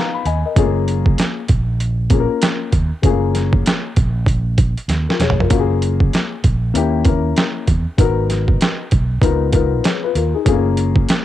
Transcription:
0.00 0.23 B3 medium
0.00 0.23 D#4 medium
0.00 0.24 F4 medium
0.00 0.24 F5 soft
0.00 0.13 A#5 medium
0.14 0.54 B5 medium
0.25 0.43 D#2 medium
0.25 0.44 D#5 medium
0.25 0.44 G#5 medium
0.25 closed hi-hat medium
0.46 0.75 A#4 medium
0.46 0.74 D#5 medium
0.56 1.14 F#1 loud
0.56 0.64 A3 medium
0.56 1.38 C#4 medium
0.56 1.39 F4 medium
0.56 1.39 G#4 medium
0.56 kick loud
0.56 closed hi-hat medium
0.62 1.41 A#3 medium
0.88 closed hi-hat medium
1.06 kick medium
1.18 snare medium
1.18 closed hi-hat medium
1.48 2.26 A#1 medium
1.48 kick medium
1.48 closed hi-hat medium
1.80 closed hi-hat medium
2.10 2.70 A#3 medium
2.10 2.71 C#4 medium
2.10 2.71 F4 medium
2.10 2.20 G#4 medium
2.10 kick medium
2.10 closed hi-hat medium
2.20 2.75 A#4 medium
2.41 snare loud
2.41 closed hi-hat medium
2.72 2.90 D#2 medium
2.72 kick medium
2.72 closed hi-hat medium
3.02 3.61 F#1 medium
3.02 3.11 A3 medium
3.02 3.86 C#4 medium
3.02 3.86 F4 medium
3.02 3.87 G#4 medium
3.02 kick loud
3.02 closed hi-hat medium
3.09 3.88 A#3 medium
3.35 snare soft
3.35 closed hi-hat medium
3.53 kick medium
3.66 snare loud
3.66 closed hi-hat medium
3.96 4.74 A#1 medium
3.96 kick medium
3.96 closed hi-hat medium
4.26 kick medium
4.26 closed hi-hat medium
4.58 kick medium
4.58 closed hi-hat medium
4.78 closed hi-hat soft
4.88 5.06 D#2 medium
4.88 snare medium
4.88 closed hi-hat medium
5.09 5.20 F4 medium
5.09 5.20 A#4 medium
5.09 snare medium
5.20 5.37 E1 medium
5.20 5.39 G#4 medium
5.20 5.39 C#5 medium
5.20 snare medium
5.20 closed hi-hat medium
5.30 floor tom medium
5.39 5.50 F1 medium
5.39 5.51 F4 soft
5.39 5.69 A#4 medium
5.39 floor tom medium
5.50 6.09 F#1 loud
5.50 6.33 A#3 medium
5.50 6.33 C#4 medium
5.50 6.34 F4 medium
5.50 5.60 F#4 medium
5.50 kick loud
5.50 closed hi-hat medium
5.60 6.37 G#4 medium
5.82 closed hi-hat medium
6.01 kick medium
6.14 snare medium
6.14 closed hi-hat medium
6.44 6.72 A#1 medium
6.44 kick medium
6.44 closed hi-hat medium
6.74 7.32 D#2 medium
6.74 7.01 A#3 medium
6.74 7.01 C#4 medium
6.74 7.01 E4 medium
6.74 7.02 G4 medium
6.74 closed hi-hat medium
7.05 7.65 A#3 medium
7.05 7.66 C#4 medium
7.05 7.66 E4 medium
7.05 7.66 A#4 medium
7.05 kick medium
7.05 closed hi-hat medium
7.37 snare medium
7.37 closed hi-hat medium
7.68 7.85 E2 medium
7.68 kick medium
7.68 closed hi-hat medium
7.98 8.56 G#1 loud
7.98 8.80 B3 medium
7.98 8.81 D#4 medium
7.98 8.81 F#4 medium
7.98 8.81 A#4 medium
7.98 kick loud
7.98 closed hi-hat medium
8.30 snare soft
8.30 closed hi-hat medium
8.48 kick medium
8.61 snare loud
8.61 closed hi-hat medium
8.91 9.20 B1 medium
8.91 kick medium
8.91 closed hi-hat medium
9.21 9.80 C#2 medium
9.21 9.48 B3 medium
9.21 9.48 D#4 medium
9.21 9.49 F4 medium
9.21 9.49 A#4 medium
9.21 kick medium
9.21 closed hi-hat medium
9.52 10.12 B3 medium
9.52 9.84 D#4 medium
9.52 9.85 F4 medium
9.52 9.85 A#4 medium
9.52 kick medium
9.52 closed hi-hat medium
9.84 10.03 G#4 soft
9.84 10.02 C#5 medium
9.84 snare loud
9.84 closed hi-hat medium
10.04 10.15 F4 medium
10.04 10.15 B4 medium
10.15 10.33 D#2 medium
10.15 10.34 F4 medium
10.15 10.34 A#4 medium
10.15 closed hi-hat medium
10.34 10.64 D#4 medium
10.34 10.46 G#4 medium
10.45 11.04 F#1 loud
10.45 10.53 A3 medium
10.45 11.24 C#4 medium
10.45 11.24 F4 medium
10.45 11.24 G#4 medium
10.45 kick loud
10.45 closed hi-hat medium
10.52 11.24 A#3 medium
10.77 closed hi-hat medium
10.96 kick medium
11.08 snare medium
11.08 closed hi-hat medium

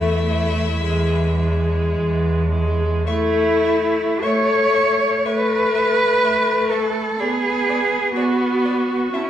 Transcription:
0.00 0.69 E2 medium
0.00 0.24 A3 medium
0.00 1.94 E4 medium
0.00 1.94 E5 medium
0.25 0.79 A3 medium
0.80 1.81 E2 medium
0.80 1.36 G#3 medium
1.37 2.48 G#3 medium
1.95 2.94 E2 medium
2.51 3.05 G#3 medium
3.06 4.08 A3 medium
3.06 4.24 E4 medium
3.06 3.15 E5 medium
3.06 3.15 C#6 medium
3.64 3.72 E5 medium
3.64 3.73 C#6 medium
4.22 5.13 A3 medium
4.22 5.27 C#5 medium
4.22 4.30 E5 medium
4.22 4.31 C#6 medium
4.74 4.82 E5 medium
4.74 4.82 C#6 medium
5.25 6.11 A3 medium
5.25 6.73 B4 medium
5.25 5.33 E5 medium
5.25 5.34 C#6 medium
5.74 5.83 E5 medium
5.74 5.82 C#6 medium
6.23 7.08 A3 medium
6.23 6.32 E5 medium
6.23 6.31 C#6 medium
6.70 7.21 A4 medium
6.70 6.80 E5 medium
6.70 6.78 C#6 medium
7.18 8.04 B3 medium
7.18 8.15 G#4 medium
7.18 7.28 D5 medium
7.18 7.26 B5 medium
7.68 7.77 D5 medium
7.68 7.76 B5 soft
8.15 9.01 B3 medium
8.15 9.16 F#4 medium
8.15 8.24 D5 medium
8.15 8.23 B5 medium
8.65 8.73 D5 soft
8.65 8.73 B5 medium
9.12 9.29 C#4 medium
9.12 9.29 E4 medium
9.12 9.21 E5 medium
9.12 9.22 A5 medium

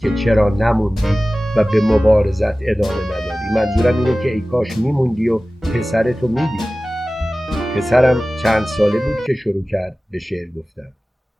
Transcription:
0.03 0.93 A#1 medium
0.03 3.76 A#3 soft
0.03 1.88 C#4 soft
0.03 brush sweep soft
0.07 1.90 G#4 soft
0.96 1.86 A1 medium
0.96 brush sweep soft
0.96 snare soft
0.96 hi-hat pedal medium
1.03 1.11 A#4 medium
1.03 1.10 C5 medium
1.03 1.36 D#5 medium
1.35 1.63 C#5 medium
1.68 1.96 C#5 medium
1.89 3.73 C#2 medium
1.89 3.76 C#4 soft
1.89 3.77 G#4 soft
1.89 3.78 C5 soft
1.89 brush sweep soft
2.83 brush sweep soft
2.83 snare soft
2.83 hi-hat pedal medium
2.89 2.97 G#4 soft
2.89 2.97 A#4 soft
2.89 3.13 C#5 medium
3.12 3.33 D#5 medium
3.31 3.59 G5 medium
3.57 3.84 F5 medium
3.75 5.59 F2 medium
3.75 5.62 F3 soft
3.75 5.65 D#4 soft
3.75 5.65 G#4 medium
3.75 brush sweep soft
3.75 snare soft
3.79 5.65 C5 soft
3.79 4.04 D#5 medium
4.05 4.13 G4 soft
4.05 4.13 A4 soft
4.05 4.24 C5 medium
4.70 brush sweep soft
4.70 snare soft
4.70 hi-hat pedal soft
5.62 7.16 E2 medium
5.62 7.48 E3 soft
5.62 brush sweep soft
5.62 snare soft
5.67 7.54 D4 soft
5.67 7.55 G#4 soft
5.73 7.57 C#5 medium
6.37 6.43 F5 medium
6.37 6.44 G5 medium
6.37 6.64 A#5 medium
6.58 brush sweep soft
6.58 snare soft
6.58 hi-hat pedal medium
6.63 6.87 G#5 medium
6.86 7.09 F#5 medium
7.08 7.34 E5 medium
7.20 7.50 E2 medium
7.33 7.57 D#5 medium
7.48 8.73 D#2 medium
7.48 9.26 D#3 soft
7.48 brush sweep soft
7.48 snare soft
7.53 9.26 G3 soft
7.53 9.26 D4 soft
7.53 7.79 D5 medium
7.59 9.26 F4 soft
7.78 7.98 F4 medium
7.97 8.22 A#4 medium
8.21 8.47 D5 medium
8.44 8.74 D#5 medium
8.44 brush sweep soft
8.44 snare soft
8.44 hi-hat pedal medium
8.72 8.95 D5 medium
8.76 9.06 G2 soft
8.93 9.20 C5 medium
9.07 9.26 A#2 medium
9.19 9.26 B4 medium

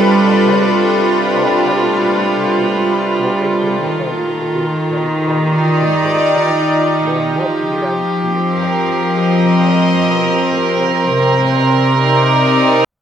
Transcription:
0.00 3.90 C3 medium
0.00 3.82 G3 medium
0.00 3.90 G3 medium
0.00 3.82 D4 medium
0.00 8.67 F4 medium
0.00 5.30 A4 medium
0.00 3.82 B4 medium
3.82 7.48 D#3 medium
4.93 8.65 D#4 medium
5.20 12.39 G4 medium
5.49 7.48 D5 medium
7.48 11.11 F3 medium
8.24 12.85 C4 medium
8.53 12.85 A#4 medium
9.11 11.11 D#5 medium
11.11 12.85 C3 medium
11.61 12.85 D5 medium
12.00 12.85 D#4 medium

